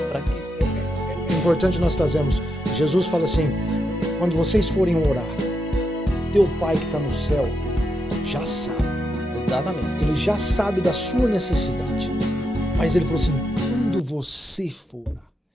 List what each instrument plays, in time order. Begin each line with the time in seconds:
Already playing: fingered electric bass D#2, nylon-string guitar D#3 F#3 B3 D#4 B4, string section B4 D#5 F#5 D#6
0.27 nylon-string guitar F#3 B3 D#4 B4, kick, tambourine, shaker
0.47 shaker
0.60 fingered electric bass F#1, nylon-string guitar F#2 C#3 F#3 A3 F#4 A4, string section A4 C#5 F#5 C#6, kick, tambourine, shaker
0.94 nylon-string guitar F#3 A3 F#4 A4, tambourine, shaker
1.15 nylon-string guitar F#3 A3 F#4 A4, shaker
1.28 nylon-string guitar F#2 C#3 F#3 A3 F#4 A4, snare, tambourine, shaker
1.49 nylon-string guitar F#3 A3 F#4 A4
1.62 fingered electric bass F#1, nylon-string guitar F#3 A3 F#4 A4, tambourine, shaker
1.83 nylon-string guitar F#3 A3 F#4 A4, kick, snare, shaker
1.97 fingered electric bass F#1, tambourine, shaker
2.17 nylon-string guitar F#3 A3 F#4 A4
2.31 nylon-string guitar F#3 A3 F#4 A4, kick, tambourine, shaker
2.52 shaker
2.65 nylon-string guitar F#2 C#3 F#3 A3 F#4 A4, snare, tambourine, shaker
2.99 nylon-string guitar F#3 A3 F#4 A4, tambourine, shaker
3.20 nylon-string guitar F#3 A3 F#4 A4
3.33 fingered electric bass A1, nylon-string guitar A3 C#4 E4 B4, string section E5 B5, kick, tambourine, shaker
3.67 nylon-string guitar A3 C#4 E4 B4, tambourine, shaker
3.88 nylon-string guitar C#4 E4 B4, shaker
4.01 nylon-string guitar A3 C#4 E4 B4, snare, tambourine, shaker
4.22 nylon-string guitar C#4 E4 B4
4.36 fingered electric bass A1, nylon-string guitar A3 C#4 E4 B4, tambourine, shaker
4.56 nylon-string guitar C#4 E4 B4, kick, snare, shaker
4.70 fingered electric bass A1, tambourine, shaker
4.91 nylon-string guitar C#4 E4 B4
5.04 nylon-string guitar A3 C#4 E4 B4, kick, shaker
5.24 shaker
5.38 nylon-string guitar A3 C#4 E4 B4, snare, tambourine, shaker
5.72 nylon-string guitar A3 C#4 E4 B4, kick, tambourine, shaker
6.07 fingered electric bass E1, nylon-string guitar E3 G#3 B3 E4 F#4, string section G#4 F#5, kick, tambourine, shaker
6.40 nylon-string guitar G#3 B3 E4 F#4, tambourine, shaker
6.61 nylon-string guitar B3 E4 F#4, shaker
6.74 nylon-string guitar E3 G#3 B3 E4 F#4, snare, tambourine, shaker
6.95 nylon-string guitar B3 E4 F#4
7.08 fingered electric bass E1, nylon-string guitar G#3 B3 E4 F#4, tambourine, shaker
7.28 nylon-string guitar B3 E4 F#4, kick, snare, shaker
7.42 fingered electric bass E1, tambourine, shaker
7.64 nylon-string guitar B3 E4 F#4
7.76 nylon-string guitar G#3 B3 E4 F#4, kick, shaker
7.97 shaker
8.10 nylon-string guitar E3 G#3 B3 E4 F#4, snare, tambourine, shaker
8.45 nylon-string guitar G#3 B3 E4 F#4, tambourine, shaker
8.65 nylon-string guitar B3 E4 F#4, shaker
8.79 fingered electric bass D#2, nylon-string guitar D#3 F#3 B3 D#4 F#4, string section B4 D#5 D#6, kick, tambourine, shaker
9.13 nylon-string guitar F#3 B3 D#4 F#4, tambourine, shaker
9.34 nylon-string guitar B3 D#4 F#4, shaker
9.47 nylon-string guitar D#3 F#3 B3 D#4 F#4, snare, tambourine, shaker
9.68 nylon-string guitar B3 D#4 F#4
9.82 fingered electric bass D#2, nylon-string guitar F#3 B3 D#4 F#4, tambourine, shaker
10.02 nylon-string guitar B3 D#4 F#4, kick, snare, shaker
10.16 fingered electric bass D#2, tambourine, shaker
10.36 nylon-string guitar B3 D#4 F#4
10.50 nylon-string guitar F#3 B3 D#4 F#4, kick, tambourine, shaker
10.71 shaker
10.84 nylon-string guitar D#3 F#3 B3 D#4 F#4, snare, tambourine, shaker
11.18 nylon-string guitar F#3 B3 D#4 F#4, kick, tambourine, shaker
11.39 shaker
11.51 fingered electric bass F#1, nylon-string guitar F#2 C#3 F#3 A3 C#4 F#4, string section A4 C#5 C#6, kick, tambourine, shaker
11.86 nylon-string guitar F#3 A3 C#4 F#4, tambourine, shaker
12.06 nylon-string guitar F#3 A3 C#4 F#4, shaker
12.20 nylon-string guitar F#2 C#3 F#3 A3 C#4 F#4, snare, tambourine, shaker
12.41 nylon-string guitar F#3 A3 C#4 F#4
12.54 fingered electric bass F#1, nylon-string guitar F#3 A3 C#4 F#4, tambourine, shaker
12.74 nylon-string guitar F#3 A3 C#4 F#4, kick, snare, shaker
12.89 fingered electric bass F#1, tambourine, shaker
13.10 nylon-string guitar F#3 A3 C#4 F#4
13.23 nylon-string guitar F#3 A3 C#4 F#4, kick, tambourine, shaker
13.43 shaker
13.56 nylon-string guitar F#2 C#3 F#3 A3 C#4 F#4, snare, tambourine, shaker
13.90 nylon-string guitar F#3 A3 C#4 F#4, tambourine, shaker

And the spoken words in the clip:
Para que... É, é, é importante nós trazermos. Jesus fala assim: quando vocês forem orar, o teu pai que está no céu já sabe. Exatamente. Ele já sabe da sua necessidade. Mas ele falou assim: quando você for,